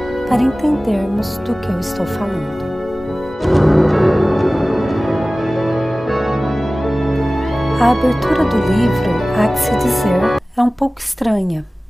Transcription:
Already playing: grand piano D2 F#4 B4, bassoon F#3, french horn section B3 F#4, clarinet D4, flute B4, oboe B4, violin section B5
0.08 grand piano B3
0.28 double bass section C#2, cello section C#2, grand piano C#2, bassoon F3, viola section G#3 C#4, french horn section B3 F4, clarinet C#4, violin section F4 B4 G#5, flute G#4
0.50 grand piano F4, flute B4, violin section B5
0.69 double bass section C#2, cello section C#2, viola section G#3 C#4, violin section F4 B4 A5, grand piano B4
0.74 flute A4
0.93 grand piano C#4, flute G#4, violin section G#5
1.16 double bass section F#1, cello section F#2, grand piano F#2, bassoon F#3, viola section A3 C#4, french horn section A3 F#4, violin section F#4 A4 F#5, flute F#4, oboe A4
1.39 grand piano F#4
1.62 double bass section F#1, cello section F#2, viola section A3 C#4, violin section F#4 A4, grand piano A4
1.85 grand piano C#4
2.08 double bass section F#1, cello section F#2, viola section A3 C#4, grand piano A4, violin section B4
2.33 grand piano C#4
2.57 double bass section F#1, cello section F#2, viola section A3 C#4, grand piano F#4, violin section A4
2.83 grand piano C#4
3.06 double bass section F#1, cello section F#2, viola section A3 C#4, violin section G#4 B5, grand piano A4, trumpet B4
3.29 grand piano C#4
3.52 double bass section F#1, cello section F#2, viola section A3 C#4, grand piano D4, violin section F#4
3.73 grand piano C#4
3.91 double bass section A1, cello section A2, grand piano A2, bassoon E3, viola section A3 C#4, french horn section C#4 E4, violin section E4 A5, clarinet A4, trumpet A4, oboe C#5, flute E6
4.13 grand piano E3
4.28 grand piano C#4, violin section D4
4.48 grand piano E4
4.64 viola section F#3 E4, violin section C#4, grand piano A4
4.85 grand piano C#5
5.02 viola section E3, trumpet G#4, grand piano E5, violin section G#5
5.21 grand piano A5
5.36 double bass section B1, cello section B2, viola section E3 E4, violin section C#4 A5, trumpet A4, grand piano E5
5.56 grand piano C#5
5.71 trumpet G#4, grand piano A4, violin section G#5
5.91 grand piano E4
6.06 grand piano C#2, double bass section C#2, cello section C#3, bassoon E3, viola section A3 C#4, trumpet F#4, violin section F#4 A4 F#5, clarinet A4, oboe C#5, flute E6
6.26 grand piano C#3
6.43 trumpet E4, grand piano E4, violin section E5
6.65 grand piano C#3
6.81 viola section F#3 C#4, violin section E4 A4 A5, trumpet A4, grand piano A4
7.01 grand piano E5
7.19 grand piano A4
7.34 grand piano A5
7.51 viola section E3 E4, violin section G#4 C#6, trumpet C#5, grand piano E5
7.70 grand piano A4
7.86 viola section E3, grand piano E4
8.06 grand piano C#3
8.19 double bass section B1, grand piano B1, cello section B2, bassoon F#3, viola section F#3 D4, violin section D4 B5, clarinet F#4, french horn section F#4, trumpet B4, flute D6
8.24 french horn section D4, oboe B4
8.38 grand piano F#2
8.55 viola section G#3, grand piano B3
8.72 grand piano D4
8.88 viola section G#3, grand piano F#4
9.05 grand piano B4
9.20 trumpet A4, grand piano D5, violin section A5
9.37 grand piano F#5
9.52 double bass section C#2, cello section C#3, viola section F#3 C#4, violin section F#4 B5, trumpet B4, grand piano D5
9.67 grand piano B4
9.83 grand piano F#4, trumpet A4, violin section A5
10.02 grand piano D4
10.18 grand piano D2, double bass section D2, cello section D3, bassoon F#3, viola section B3, clarinet F#4, violin section F#4 G#5, trumpet G#4, oboe B4, flute D6

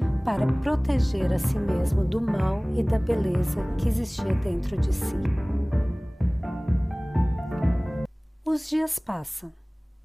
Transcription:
0.01 analog synth bass C2, synth pluck E3 C4 D4 G4, kick
0.37 analog synth bass C3, synth pluck E3 C4 D4 G4
0.49 finger snap, kick
0.73 analog synth bass C2
0.96 synth pluck E3 C4 D4 G4, kick
1.20 analog synth bass C2, synth pluck E3 C4 D4 G4
1.44 analog synth bass C3, finger snap, kick
1.56 synth pluck E3 C4 D4 G4
1.68 analog synth bass D2, synth pluck F3 A3 D4 A4
1.80 analog synth bass C#2
1.92 analog synth bass D2, kick
2.28 analog synth bass D3, synth pluck F3 A3 D4 A4
2.40 finger snap, kick
2.63 analog synth bass D2
2.87 synth pluck F3 A3 D4 A4, kick
3.11 analog synth bass D2, synth pluck F3 A3 D4 A4
3.35 analog synth bass D3, finger snap, kick
3.47 synth pluck F3 A3 D4 A4
3.58 analog synth bass G1, synth pluck G3 A#3 D4 A4
3.71 analog synth bass F#1
3.82 analog synth bass G1, kick
4.18 analog synth bass G2, synth pluck G3 A#3 D4 A4
4.30 finger snap, kick
4.54 analog synth bass G1
4.66 finger snap
4.78 synth pluck G3 A#3 D4 A4, kick
4.90 analog synth bass G1
5.01 analog synth bass D2, synth pluck G3 A#3 D4 A4
5.13 analog synth bass G1
5.25 finger snap, kick
5.37 analog synth bass G1, synth pluck G3 A#3 D4 E4
5.49 analog synth bass C#2
5.72 ambient pad D2 D3 A3 F4 A4, synth pluck F3 A3 D4 A4, grand piano D5, kick, snare
6.21 kick, snare
6.43 synth pluck F3 A3 D4 A4, grand piano F5
6.68 kick, snare
6.91 grand piano G5
7.15 grand piano A5, kick, snare
7.38 grand piano F5
7.51 synth pluck F3 A3 D4 A4
7.62 ambient pad C2 C3 D4 E4 G4, synth pluck E3 C4 D4 G4, grand piano E5, kick, snare
7.86 grand piano C5

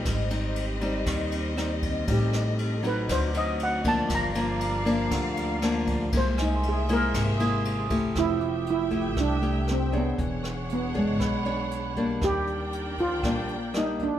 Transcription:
Already playing: nylon-string guitar G3 C4 D#4, string section G4 D#5
0.05 upright bass G#1, nylon-string guitar G#2, string section C4 C5, kick, cross-stick, ride
0.30 nylon-string guitar G3 C4 D#4, ride
0.56 ride
0.81 nylon-string guitar G3 C4 D#4, ride
1.06 upright bass D#2, nylon-string guitar D#3, kick, cross-stick, ride
1.32 ride
1.57 nylon-string guitar G3 C4 D#4, cross-stick, ride
1.83 kick, ride
2.08 upright bass A1, nylon-string guitar A2 G3 C4 D#4, string section A4, kick, ride
2.12 steel pan G4
2.33 cross-stick, ride
2.59 ride
2.83 nylon-string guitar F#3 C4 D#4, ride
2.87 steel pan B4
3.08 upright bass D2, nylon-string guitar D3, string section F#4 D5, steel pan C5, kick, cross-stick, ride
3.34 nylon-string guitar F#3 C4 D#4, steel pan D#5, ride
3.60 steel pan F#5, ride
3.84 nylon-string guitar F3 A#3 D4, steel pan A5, kick, ride
4.10 upright bass G1, nylon-string guitar G2, string section A#3 G4 F5, kick, cross-stick, ride
4.15 steel pan A#5
4.35 nylon-string guitar F3 A#3 D4, vibraphone A#5, ride
4.61 ride
4.85 nylon-string guitar F3 A#3 D4, ride
5.11 upright bass D2, nylon-string guitar D3, kick, cross-stick, ride
5.37 ride
5.62 nylon-string guitar F3 A#3 D4, cross-stick, ride
5.87 kick, ride
6.13 upright bass C2, nylon-string guitar C3 G#3 A#3 E4, string section G#4 C5 E5, kick, ride
6.17 steel pan C5
6.38 vibraphone G#5, cross-stick, ride
6.42 steel pan D#4
6.55 vibraphone C6
6.63 ride
6.69 steel pan G#4
6.73 vibraphone D#6
6.89 nylon-string guitar G#3 A#3 E4, ride
6.93 steel pan A#4
7.14 upright bass G#1, nylon-string guitar C3, kick, cross-stick, ride
7.38 nylon-string guitar G#3 A#3 E4, vibraphone D#6, ride
7.65 ride
7.90 nylon-string guitar A3 E4 G4, kick, ride
8.15 upright bass F1, nylon-string guitar F3, string section A3 G4 E5 G5, steel pan E4, kick, cross-stick, closed hi-hat
8.40 vibraphone D6, closed hi-hat
8.66 closed hi-hat
8.70 steel pan E4
8.91 nylon-string guitar A3 E4 G4, kick, closed hi-hat
9.17 upright bass C2, nylon-string guitar C3, steel pan D4, kick, cross-stick, closed hi-hat
9.42 nylon-string guitar A3 E4 G4, closed hi-hat
9.68 steel pan C4, cross-stick, closed hi-hat
9.93 nylon-string guitar D4 G#4 C#5, kick, closed hi-hat
9.97 steel pan B3
10.18 upright bass E1, nylon-string guitar E3, string section D4 G#4 C#5 F#5, kick, closed hi-hat
10.43 vibraphone C#6, cross-stick, closed hi-hat
10.69 steel pan B3, closed hi-hat
10.94 steel pan G#3, nylon-string guitar D4 G#4 C#5, kick, closed hi-hat
11.19 upright bass B1, nylon-string guitar B2, vibraphone B5, kick, cross-stick, closed hi-hat
11.45 nylon-string guitar D4 G#4 C#5, closed hi-hat
11.71 closed hi-hat
11.96 nylon-string guitar G3 A#3 D4, kick, closed hi-hat
12.22 upright bass D#2, nylon-string guitar D#3, string section D4 A#4 D5 G5, steel pan G4, kick, cross-stick, closed hi-hat
12.47 closed hi-hat
12.73 closed hi-hat
12.98 steel pan F4, kick, closed hi-hat
13.23 upright bass A#1, nylon-string guitar A#2 G3 A#3 D4, kick, cross-stick, closed hi-hat
13.49 closed hi-hat
13.74 nylon-string guitar G3 A#3 D4, steel pan D#4, cross-stick, closed hi-hat
13.99 steel pan D4, kick, closed hi-hat

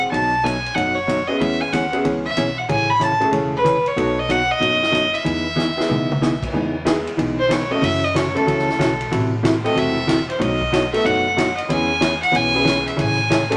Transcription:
Already playing: upright piano C4 E4 F#4 G#4, fiddle F#5
0.11 upright bass B1, hollow-body jazz guitar B2 F#3 A3 D#4 F#4, fiddle A5, kick, ride
0.43 hollow-body jazz guitar B2 F#3 A3 D#4 F#4, fiddle G#5, kick, hi-hat pedal, ride
0.66 ride
0.74 upright bass F#1, hollow-body jazz guitar B2 F#3 A3 D#4 F#4, fiddle F#5, kick, ride
0.94 fiddle C#5
1.08 hollow-body jazz guitar B2 F#3 A3 D#4 F#4, kick, hi-hat pedal, ride
1.27 upright piano B3 C#4 E4 G#4, fiddle D#5
1.40 upright bass E2, hollow-body jazz guitar E3 B3 C#4 G#4, fiddle E5, kick, ride
1.61 fiddle G#5
1.72 upright bass D#2, hollow-body jazz guitar E3 B3 C#4 G#4, fiddle F#5, kick, hi-hat pedal, ride
1.92 upright piano B3 C#4 E4 G#4, ride
2.04 upright bass C#2, hollow-body jazz guitar E3 B3 C#4 G#4, kick, ride
2.26 fiddle E5
2.37 upright bass B1, hollow-body jazz guitar E3 B3 C#4 G#4, kick, hi-hat pedal, ride
2.58 fiddle F#5
2.69 upright bass A1, hollow-body jazz guitar C#3 E3 A3 C#4 G#4, fiddle G#5, kick, ride
2.89 fiddle B5
3.00 hollow-body jazz guitar C#3 E3 A3 C#4 G#4, fiddle A5, kick, hi-hat pedal, ride
3.20 upright piano A3 C#4 E4 G#4, ride
3.32 upright bass E1, hollow-body jazz guitar C#3 E3 A3 C#4 G#4, kick, ride
3.57 fiddle B4
3.64 hollow-body jazz guitar C#3 E3 A3 C#4 G#4, kick, hi-hat pedal, ride
3.86 fiddle C#5, ride
3.96 upright bass B1, hollow-body jazz guitar B2 F#3 A3 D#4 F#4, upright piano B3 D#4 F#4 A4, kick, ride
4.19 fiddle D#5
4.29 hollow-body jazz guitar B2 F#3 A3 D#4 F#4, fiddle F#5, kick, hi-hat pedal, ride
4.51 fiddle D#5
4.60 upright bass F#1, hollow-body jazz guitar B2 F#3 A3 D#4 F#4, kick, ride
4.83 snare
4.92 hollow-body jazz guitar B2 F#3 A3 D#4 F#4, kick, hi-hat pedal, ride
5.14 fiddle E5, ride
5.24 upright bass E2, hollow-body jazz guitar E3 B3 D#4 G#4, kick, ride
5.56 hollow-body jazz guitar E3 B3 D#4 G#4, snare, hi-hat pedal
5.77 upright piano B3 D#4 E4 G#4, snare
5.89 upright bass B1, hollow-body jazz guitar E3 B3 D#4 G#4, mid tom
6.12 mid tom
6.22 hollow-body jazz guitar E3 B3 D#4 G#4, snare, hi-hat pedal
6.43 kick, crash
6.54 upright bass E2, hollow-body jazz guitar E3 B3 D#4 G#4, kick
6.85 hollow-body jazz guitar E3 B3 D#4 G#4, upright piano G#3 B3 D#4 E4 G#4, kick, snare, hi-hat pedal, ride
7.07 ride
7.17 upright bass B1, hollow-body jazz guitar E3 B3 D#4 G#4, kick, ride
7.39 fiddle C5
7.49 hollow-body jazz guitar E3 B3 D#4 G#4, fiddle C#5, kick, snare, hi-hat pedal, ride
7.71 upright piano A3 C#4 E4 F#4 A4, fiddle D#5
7.82 upright bass F#2, hollow-body jazz guitar C#3 E3 A3 C#4 F#4, fiddle E5, kick, ride
8.04 fiddle D#5
8.15 hollow-body jazz guitar C#3 E3 A3 C#4 F#4, fiddle C#5, kick, snare, hi-hat pedal, ride
8.35 upright piano A3 C#4 E4 F#4 A4, fiddle A4, ride
8.46 upright bass C#2, hollow-body jazz guitar C#3 E3 A3 C#4 F#4, kick, ride
8.59 snare
8.69 snare
8.79 upright bass B1, hollow-body jazz guitar C#3 E3 A3 C#4 F#4, kick, snare, hi-hat pedal, ride
9.01 ride
9.12 upright bass A1, hollow-body jazz guitar C3 E3 A3 E4 F#4, kick, ride
9.43 hollow-body jazz guitar C3 E3 A3 E4 F#4, kick, snare, hi-hat pedal, ride
9.64 upright piano A3 C4 E4 F#4 A4, fiddle D#5, ride
9.75 upright bass E1, hollow-body jazz guitar C3 E3 A3 E4 F#4, fiddle E5, kick, ride
10.07 hollow-body jazz guitar C3 E3 A3 E4 F#4, kick, snare, hi-hat pedal, ride
10.30 fiddle C5, ride
10.39 upright bass B1, hollow-body jazz guitar B2 F#3 A3 D#4 F#4, fiddle D#5, kick, ride
10.62 kick
10.72 hollow-body jazz guitar B2 F#3 A3 D#4 F#4, kick, snare, hi-hat pedal, ride
10.93 upright piano A3 B3 D#4 F#4 A4, fiddle E5, ride
11.04 upright bass F#1, hollow-body jazz guitar B2 F#3 A3 D#4 F#4, fiddle F#5, kick, ride
11.37 hollow-body jazz guitar B2 F#3 A3 D#4 F#4, kick, snare, hi-hat pedal, ride
11.57 fiddle D#5, ride
11.68 upright bass E2, hollow-body jazz guitar E3 B3 C#4 G#4, upright piano B3 C#4 E4 G#4 B4, fiddle G#5, kick, ride
12.01 hollow-body jazz guitar E3 B3 C#4 G#4, kick, snare, hi-hat pedal, ride
12.22 fiddle F#5, ride
12.32 upright bass B1, hollow-body jazz guitar E3 B3 C#4 G#4, kick, ride
12.36 fiddle G#5
12.54 upright piano B3 C#4 E4 G#4 B4
12.65 hollow-body jazz guitar E3 B3 C#4 G#4, kick, snare, hi-hat pedal, ride
12.87 fiddle E5, ride
12.97 upright bass A1, hollow-body jazz guitar C#3 E3 A3 C#4 G#4, fiddle G#5, kick, ride
13.30 hollow-body jazz guitar C#3 E3 A3 C#4 G#4, kick, snare, hi-hat pedal, ride
13.50 upright piano A3 C#4 E4 G#4 A4, ride

